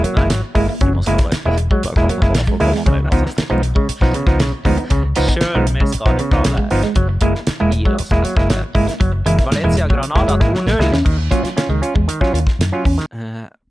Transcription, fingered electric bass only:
0.17 0.30 F#1 medium
0.30 0.41 G#1 medium
0.56 0.66 G1 medium
0.81 1.02 F#1 loud
1.07 1.17 F#1 loud
1.33 muted fingered electric bass stroke soft
1.45 1.66 E1 medium
1.84 muted fingered electric bass stroke soft
1.96 2.07 E1 medium
2.22 2.33 F#1 medium
2.35 2.45 A#1 medium
2.61 2.71 D2 medium
2.87 3.08 C#2 loud
3.12 3.23 C#2 medium
3.38 muted fingered electric bass stroke soft
3.51 3.71 B1 medium
3.89 muted fingered electric bass stroke medium
4.02 4.12 B1 loud
4.27 4.41 C#2 medium
4.41 4.51 B1 loud
4.65 4.76 D2 medium
4.91 5.12 C#2 loud
5.18 5.28 C#2 loud
5.43 muted fingered electric bass stroke soft
5.55 5.76 B1 medium
5.95 muted fingered electric bass stroke medium
6.06 6.17 B1 medium
6.32 6.42 C#2 medium
6.46 6.56 B1 loud
6.72 6.81 G1 medium
6.96 7.17 F#1 loud
7.22 7.32 F#1 medium
7.49 muted fingered electric bass stroke soft
7.61 7.82 E1 medium
8.00 muted fingered electric bass stroke soft
8.11 8.21 E1 medium
8.37 8.51 F#1 medium
8.51 8.61 G#1 loud
8.75 8.86 G1 medium
9.01 9.22 F#1 loud
9.26 9.36 F#1 medium
9.52 muted fingered electric bass stroke soft
9.64 9.85 E1 medium
10.16 10.27 E1 loud
10.28 10.41 F#1 medium
10.41 10.52 G#1 medium
10.66 10.77 A#1 loud
10.79 10.90 C#2 medium
10.91 11.02 E2 medium
11.06 11.27 D#2 loud
11.43 muted fingered electric bass stroke soft
11.69 11.80 C#2 medium
11.96 12.06 E2 medium
12.21 muted fingered electric bass stroke soft
12.34 12.44 D#2 loud
12.59 12.70 F#2 medium
12.86 12.96 E2 medium

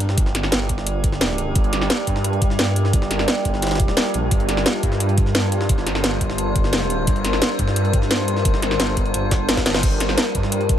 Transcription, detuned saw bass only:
0.00 0.16 G2 loud
0.18 0.51 G1 loud
0.52 1.54 G1 loud
1.55 1.89 G1 loud
2.07 2.92 G2 loud
2.93 3.27 G1 loud
3.45 3.95 G1 loud
4.14 4.30 A#1 loud
4.31 4.64 G1 loud
4.83 5.68 G2 loud
5.69 6.02 G1 loud
6.04 7.06 G1 loud
7.07 7.40 G1 loud
7.59 8.44 G2 loud
8.45 8.78 G1 loud
8.80 9.13 G1 loud
9.14 9.82 G1 loud
9.83 10.16 G1 loud
10.35 10.78 G2 loud

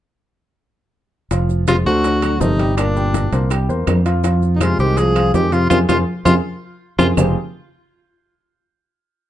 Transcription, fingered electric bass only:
1.31 1.82 F1 medium
1.86 2.37 D2 medium
2.41 3.27 G1 medium
3.32 3.67 C2 medium
3.69 3.86 E2 medium
3.87 4.73 F2 medium
4.79 5.30 C2 medium
5.34 5.68 F2 medium
5.71 5.84 F2 medium
5.89 6.03 F2 medium
6.25 6.39 F2 medium
6.98 7.12 F2 medium
7.17 7.34 F1 medium

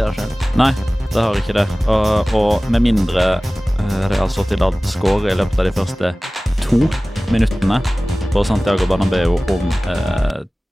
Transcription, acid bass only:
0.07 0.13 F2 loud
0.18 0.25 C3 medium
0.30 0.34 D#2 medium
0.41 0.51 F1 medium
0.53 0.59 F2 loud
0.65 0.71 F2 medium
0.77 0.83 G2 medium
0.88 0.94 F2 loud
1.00 1.06 C3 medium
1.11 1.15 D#2 medium
1.23 1.32 F1 medium
1.34 1.41 F2 loud
1.46 1.52 F2 medium
1.57 1.64 G2 medium
1.69 1.76 F2 loud
1.81 1.87 C3 medium
1.93 1.97 D#2 medium
2.04 2.14 F1 medium
2.16 2.22 F2 loud
2.27 2.34 F2 medium
2.39 2.45 G2 medium
2.50 2.57 F2 loud
2.63 2.69 C3 medium
2.74 2.78 D#2 medium
2.86 2.95 F1 medium
2.97 3.04 F2 loud
3.09 3.15 F2 medium
3.20 3.27 G2 medium
3.32 3.39 F2 loud
3.44 3.50 C3 medium
3.56 3.59 D#2 medium
3.67 3.77 F1 medium
3.79 3.85 F2 loud
3.90 3.97 F2 medium
4.02 4.08 G2 medium
4.13 4.20 F2 loud
4.25 4.32 C3 medium
4.37 4.41 D#2 medium
4.48 4.58 F1 medium
4.60 4.66 F2 loud
4.72 4.78 F2 medium
4.83 4.90 G2 medium
4.95 5.01 F2 loud
5.06 5.13 C3 medium
5.18 5.22 D#2 medium
5.30 5.40 F1 medium
5.42 5.48 F2 loud
5.53 5.59 F2 medium
5.65 5.71 G2 medium
5.76 5.83 F2 loud
5.88 5.94 C3 medium
6.46 6.53 F2 loud
6.58 6.64 F2 medium
6.69 6.76 G2 medium
6.81 6.87 F2 loud
6.92 6.99 C3 medium
7.04 7.08 D#2 medium
7.16 7.26 F1 medium
7.28 7.34 F2 loud
7.39 7.46 F2 medium
7.51 7.57 G2 medium
7.62 7.69 F2 loud
7.74 7.80 C3 medium
7.86 7.89 D#2 medium
7.98 8.07 F1 medium
8.09 8.15 F2 loud
8.21 8.27 F2 medium
8.32 8.39 G2 medium
8.44 8.50 F2 loud
8.55 8.62 C3 medium
8.67 8.71 D#2 medium
8.79 8.88 F1 medium
8.91 8.97 F2 loud
9.02 9.08 F2 medium
9.14 9.20 G2 medium
9.25 9.32 F2 loud
9.37 9.43 C3 medium
9.48 9.52 D#2 medium
9.60 9.70 F1 medium
9.71 9.78 F2 loud
9.83 9.90 F2 medium
9.95 10.01 G2 medium
10.07 10.13 F2 loud
10.18 10.25 C3 medium

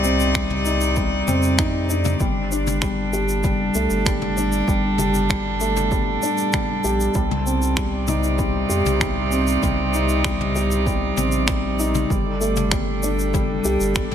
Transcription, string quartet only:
0.00 2.20 C3 medium
0.00 3.15 C4 medium
0.00 2.20 D#4 medium
0.00 2.95 D5 loud
2.20 7.15 G3 medium
2.20 7.15 D4 medium
2.77 7.90 A4 medium
7.16 12.10 C3 medium
7.27 12.86 C4 medium
7.51 12.10 D#4 medium
7.95 13.40 D5 medium
12.11 14.14 G3 medium
12.18 14.14 A4 medium
12.31 14.14 D4 medium

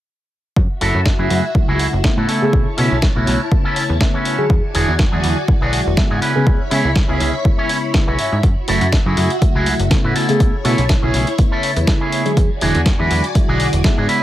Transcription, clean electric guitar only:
0.81 1.00 E4 loud
0.81 1.00 F#4 medium
0.81 1.00 A4 loud
1.19 1.43 E4 medium
1.19 1.44 F#4 medium
1.19 1.44 G#4 medium
1.68 1.86 E4 medium
1.68 1.86 F#4 loud
1.68 1.86 G#4 loud
2.04 muted clean electric guitar stroke soft
2.17 2.27 E4 medium
2.17 2.29 F#4 medium
2.17 2.28 A4 medium
2.28 2.69 C#4 medium
2.28 2.69 E4 medium
2.28 2.69 A4 medium
2.77 2.97 C#4 loud
2.77 2.97 E4 medium
2.77 2.97 A4 loud
3.16 3.40 C#4 medium
3.16 3.40 E4 medium
3.16 3.41 F#4 medium
3.64 3.83 C#4 loud
3.64 3.83 E4 medium
3.64 3.83 A4 loud
4.00 muted clean electric guitar stroke soft
4.14 4.44 C#4 medium
4.14 4.44 E4 medium
4.14 4.44 F#4 medium
4.74 4.93 D4 medium
4.74 4.93 F#4 loud
4.74 4.94 G#4 loud
5.12 5.37 D4 medium
5.12 5.37 F#4 medium
5.12 5.37 G#4 medium
5.61 5.79 D4 loud
5.61 5.79 F#4 medium
5.61 5.80 G#4 loud
5.97 muted clean electric guitar stroke soft
6.10 6.21 D4 medium
6.10 6.22 F#4 medium
6.10 6.22 G#4 medium
6.21 6.62 C#4 medium
6.21 6.62 E4 medium
6.21 6.62 B4 medium
6.71 6.90 C#4 medium
6.71 6.90 E4 loud
6.71 6.90 G#4 loud
7.08 7.33 C#4 medium
7.08 7.34 E4 medium
7.08 7.34 G#4 medium
7.58 7.76 C#4 loud
7.58 7.76 E4 medium
7.58 7.76 C#5 loud
7.94 muted clean electric guitar stroke soft
8.07 8.38 C#4 medium
8.07 8.38 E4 medium
8.07 8.38 F#4 medium
8.68 8.87 E4 medium
8.68 8.87 F#4 loud
8.68 8.87 A4 loud
9.06 9.30 E4 medium
9.06 9.31 F#4 medium
9.06 9.31 G#4 medium
9.55 9.73 E4 medium
9.55 9.73 F#4 loud
9.55 9.73 G#4 loud
10.04 10.14 E4 medium
10.04 10.16 F#4 medium
10.04 10.15 B4 medium
10.15 10.56 C#4 medium
10.15 10.56 E4 medium
10.15 10.56 A4 medium
10.65 10.84 C#4 loud
10.65 10.84 E4 medium
10.65 10.84 A4 loud
11.02 11.27 C#4 medium
11.02 11.27 E4 medium
11.02 11.27 G#4 loud
11.51 11.70 C#4 loud
11.51 11.70 E4 loud
11.51 11.70 A4 loud
11.87 muted clean electric guitar stroke soft
12.00 12.31 C#4 medium
12.00 12.31 E4 medium
12.00 12.31 G#4 medium
12.61 12.80 D4 loud
12.61 12.80 F#4 loud
12.61 12.80 G#4 loud
12.99 13.24 D4 medium
12.99 13.24 F#4 medium
12.99 13.24 B4 loud
13.48 13.66 D4 medium
13.48 13.66 F#4 medium
13.48 13.67 G#4 loud
13.84 muted clean electric guitar stroke soft
13.97 14.09 D4 medium
13.97 14.09 F#4 medium
13.97 14.09 G#4 medium
14.08 14.22 C#4 medium
14.08 14.22 E4 medium
14.08 14.22 B4 loud

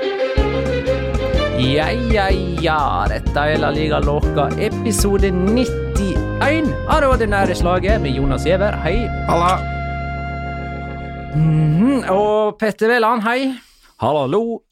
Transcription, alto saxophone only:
0.39 0.90 A#4 medium
0.88 1.38 G#4 medium
1.37 1.65 A4 medium
1.64 2.12 C5 loud
2.11 2.59 A#4 medium
4.25 4.68 G4 medium
4.72 5.11 F4 medium
5.09 5.57 G4 medium
5.58 5.98 A#4 loud
5.97 7.61 C5 loud
7.88 12.28 F5 medium

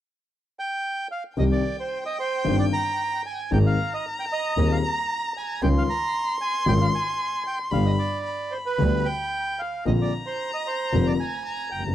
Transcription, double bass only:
1.37 1.60 C2 medium
2.46 2.68 G1 medium
3.52 3.74 G#1 medium
4.57 4.79 D#2 medium
5.63 5.84 C#2 medium
6.67 6.89 G#1 medium
7.72 7.94 G1 medium
8.79 9.01 D2 medium
9.87 10.09 A#1 medium
10.94 11.15 F1 medium
11.72 11.94 F#1 soft

